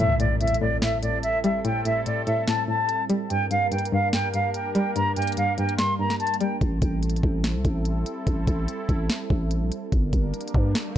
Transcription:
0.00 synth pluck A2, analog synth pad G3 C4 E4 A4, flute E5, impact
0.20 synth pluck A2, flute D5, closed hi-hat
0.41 synth pluck A2, flute E5, closed hi-hat
0.47 closed hi-hat
0.54 closed hi-hat
0.61 synth pluck A2, flute D5
0.82 synth pluck A2, flute E5, snare, closed hi-hat
1.03 synth pluck A2, flute D5, closed hi-hat
1.23 flute E5, closed hi-hat
1.44 synth pluck G3, flute E5, closed hi-hat
1.65 synth pluck A2, flute G5, closed hi-hat
1.85 synth pluck A2, flute E5, closed hi-hat
2.06 synth pluck A2, flute D5, closed hi-hat
2.27 synth pluck A2, flute E5, closed hi-hat
2.48 synth pluck A2, flute A5, snare, closed hi-hat
2.68 synth pluck A2, flute A5
2.89 closed hi-hat
3.10 synth pluck G3, closed hi-hat
3.30 synth pluck G2, analog synth pad A#3 D4 A#4, flute G5, closed hi-hat
3.51 synth pluck G2, flute F5, closed hi-hat
3.71 synth pluck G2, flute G5, closed hi-hat
3.79 closed hi-hat
3.85 closed hi-hat
3.92 synth pluck G2, flute F5
4.13 synth pluck G2, flute G5, snare, closed hi-hat
4.34 synth pluck G2, flute F5, closed hi-hat
4.54 flute G5, closed hi-hat
4.75 synth pluck G3, flute G5, closed hi-hat
4.96 synth pluck G2, flute A#5, closed hi-hat
5.16 synth pluck G2, flute G5, closed hi-hat
5.22 closed hi-hat
5.27 closed hi-hat
5.32 closed hi-hat
5.37 synth pluck G2, flute F5, closed hi-hat
5.58 synth pluck G2, flute G5, closed hi-hat
5.69 closed hi-hat
5.78 synth pluck G2, flute C6, snare, closed hi-hat
5.99 synth pluck G2, flute A#5
6.10 snare
6.20 flute A5, closed hi-hat
6.27 closed hi-hat
6.34 closed hi-hat
6.40 synth pluck G3, flute G5, closed hi-hat
6.61 808-style bass A1, analog synth pad C4 E4 A4, kick, closed hi-hat
6.82 808-style bass A1, kick, closed hi-hat
7.03 closed hi-hat
7.10 closed hi-hat
7.16 closed hi-hat
7.23 808-style bass A1, kick
7.44 snare, closed hi-hat
7.55 808-style bass C2
7.65 808-style bass A1, kick, closed hi-hat
7.85 closed hi-hat
8.06 closed hi-hat
8.27 808-style bass A1, kick, closed hi-hat
8.47 808-style bass A1, kick, closed hi-hat
8.68 closed hi-hat
8.89 808-style bass A1, kick, closed hi-hat
9.10 snare, closed hi-hat
9.30 808-style bass A1, kick
9.51 closed hi-hat
9.62 808-style bass A#1
9.72 closed hi-hat
9.92 808-style bass G1, analog synth pad G3 A#3 D4 A#4, kick, closed hi-hat, riser
10.13 808-style bass G1, kick, closed hi-hat
10.34 closed hi-hat
10.41 closed hi-hat
10.48 closed hi-hat
10.54 808-style bass G2, kick
10.75 snare, closed hi-hat

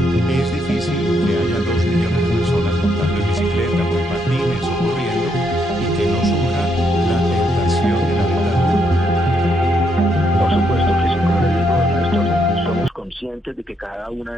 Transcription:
Already playing: synth drone F2, string machine F3 F4 G#4, synth texture G#4
0.16 synth arpeggio sound A#2
0.34 synth arpeggio sound C3
0.52 synth arpeggio sound F2
0.69 synth arpeggio sound G#3
0.87 synth arpeggio sound D#3
1.05 synth arpeggio sound G#2
1.23 synth arpeggio sound G#3
1.41 synth arpeggio sound C3
1.58 synth arpeggio sound G#3
1.77 synth arpeggio sound F2
1.94 synth arpeggio sound F3
2.12 synth arpeggio sound C3
2.30 synth arpeggio sound A#2
2.48 synth arpeggio sound C3
2.66 synth arpeggio sound F2
2.84 synth arpeggio sound G#3
3.02 synth arpeggio sound D#3
3.19 synth arpeggio sound G#2
3.37 synth arpeggio sound G#3
3.55 synth arpeggio sound F2
3.73 synth arpeggio sound F3
3.91 synth arpeggio sound F2
4.09 synth arpeggio sound G#3
4.27 synth arpeggio sound C3
4.45 synth arpeggio sound C3
4.62 synth drone F2, synth arpeggio sound F2, soft synth lead G5
4.80 synth arpeggio sound F3
4.98 synth arpeggio sound C3
5.16 synth arpeggio sound F3
5.33 synth arpeggio sound C3, soft synth lead F5
5.51 synth arpeggio sound F2
5.69 synth arpeggio sound G#3
5.87 synth arpeggio sound D#3
6.05 synth arpeggio sound G#2, soft synth lead F5
6.23 synth arpeggio sound G#3
6.41 synth arpeggio sound C3
6.59 synth arpeggio sound G#3
6.77 synth arpeggio sound F2, soft synth lead G5
6.95 synth arpeggio sound F3
7.12 synth arpeggio sound C3
7.30 synth arpeggio sound F3
7.48 synth arpeggio sound C3, soft synth lead G#5
7.66 synth arpeggio sound F2
7.84 synth arpeggio sound G#3
8.02 synth arpeggio sound D#3
8.19 synth arpeggio sound G#2, soft synth lead G5
8.37 synth arpeggio sound G#3
8.55 synth arpeggio sound C3, soft synth lead G5
8.73 synth arpeggio sound G#3
8.91 synth arpeggio sound F2
9.09 synth arpeggio sound F3
9.26 synth arpeggio sound C3
9.44 synth arpeggio sound F3
9.62 synth arpeggio sound C3
9.80 synth arpeggio sound F2
9.98 synth arpeggio sound G#3, soft synth lead G5
10.16 synth arpeggio sound D#3
10.34 synth arpeggio sound G#2
10.52 synth arpeggio sound G#3
10.69 synth arpeggio sound C3
10.87 synth arpeggio sound G#3
11.05 synth arpeggio sound F2
11.23 synth arpeggio sound F3
11.41 synth arpeggio sound C3, soft synth lead F5
11.59 synth arpeggio sound F3
11.76 synth arpeggio sound C3
11.94 synth arpeggio sound F2
12.12 synth arpeggio sound G#3
12.30 synth arpeggio sound D#3
12.48 synth arpeggio sound G#2
12.66 synth arpeggio sound G#3
12.84 synth arpeggio sound C3

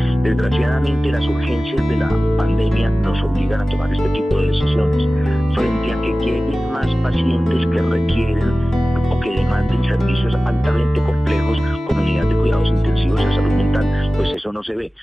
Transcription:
Already playing: fingered electric bass B1, steel-string acoustic guitar E2 B2 E3 G3 B3 F#4
0.51 fingered electric bass D2, steel-string acoustic guitar D3
0.84 steel-string acoustic guitar D4
1.16 steel-string acoustic guitar E4
1.47 steel-string acoustic guitar E4
1.77 fingered electric bass D2, steel-string acoustic guitar E4
2.10 fingered electric bass A1, steel-string acoustic guitar A3
2.40 steel-string acoustic guitar E3
2.71 steel-string acoustic guitar F#3
3.04 fingered electric bass G1, steel-string acoustic guitar G2
3.35 steel-string acoustic guitar B3
3.67 steel-string acoustic guitar D4
3.98 steel-string acoustic guitar A4
4.31 fingered electric bass G1, steel-string acoustic guitar D4
4.61 fingered electric bass D2, steel-string acoustic guitar D3
4.93 steel-string acoustic guitar B3
5.26 steel-string acoustic guitar G4
5.57 fingered electric bass A1, steel-string acoustic guitar A2 E3 A3 C4 E4
5.89 steel-string acoustic guitar A3
6.20 steel-string acoustic guitar C4
6.53 steel-string acoustic guitar F#4
6.83 fingered electric bass A1, steel-string acoustic guitar C4
7.13 fingered electric bass E2, steel-string acoustic guitar E3
7.46 steel-string acoustic guitar A3
7.78 steel-string acoustic guitar E4
8.09 fingered electric bass E1, steel-string acoustic guitar E2
8.41 steel-string acoustic guitar G3
8.72 steel-string acoustic guitar B3
9.04 steel-string acoustic guitar F#4
9.37 fingered electric bass E1, steel-string acoustic guitar B3
9.69 fingered electric bass B1, steel-string acoustic guitar E3
10.00 steel-string acoustic guitar G3
10.33 steel-string acoustic guitar F#4
10.64 fingered electric bass D2, steel-string acoustic guitar D3
10.96 steel-string acoustic guitar D4
11.27 steel-string acoustic guitar E4
11.58 steel-string acoustic guitar E4
11.89 fingered electric bass D2, steel-string acoustic guitar E4
12.22 fingered electric bass A1, steel-string acoustic guitar A3
12.52 steel-string acoustic guitar E3
12.86 steel-string acoustic guitar F#3
13.16 fingered electric bass G1, steel-string acoustic guitar G2 D3 B3 D4 G4
13.50 steel-string acoustic guitar B3
13.81 steel-string acoustic guitar D4
14.14 steel-string acoustic guitar A4

